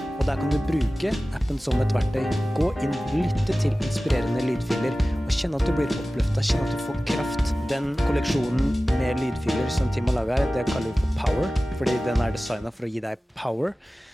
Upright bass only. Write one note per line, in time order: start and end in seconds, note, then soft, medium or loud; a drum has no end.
0.07 muted upright bass stroke soft
0.21 0.53 G2 medium
0.51 0.73 C#2 medium
0.81 1.03 A#1 medium
1.10 1.33 F1 medium
1.41 1.63 G1 medium
1.71 2.04 G#1 loud
2.15 2.27 G#1 medium
2.30 2.53 G#2 medium
2.61 2.83 D#2 medium
3.06 3.17 C2 medium
3.20 3.31 G#1 medium
3.35 3.46 G1 medium
3.50 3.72 G#1 medium
3.80 3.91 G#1 medium
4.10 4.32 A#1 loud
4.55 4.88 A#1 medium
5.00 5.22 D2 loud
5.45 muted upright bass stroke soft
5.60 5.82 C2 loud
5.90 6.12 A#1 medium
6.19 6.42 G#1 medium
6.50 6.72 A#1 loud
6.94 7.27 A#1 medium
7.39 7.61 D2 medium
7.84 muted upright bass stroke soft
7.98 8.21 C2 medium
8.28 8.58 A#1 loud
8.58 8.80 D2 loud
8.88 9.10 D#2 medium
9.32 9.77 D#2 medium
9.77 9.99 G2 medium
10.23 muted upright bass stroke medium
10.37 10.59 F2 medium
10.67 10.89 D#2 loud
10.97 11.19 D2 medium
11.26 11.48 D#2 loud
11.71 12.04 D#2 medium
12.16 12.38 G2 medium
12.60 muted upright bass stroke soft